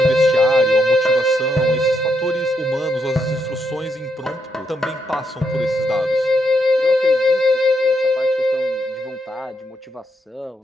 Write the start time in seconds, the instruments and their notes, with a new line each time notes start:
Already playing: violin C5
0.05 darbuka dum
0.56 darbuka ka
1.05 darbuka tek
1.57 darbuka dum
2.09 darbuka ka
2.62 darbuka ka
3.16 darbuka dum
4.26 darbuka tek
4.55 darbuka ka
4.83 darbuka tek
5.13 darbuka ka
5.41 violin C5, darbuka dum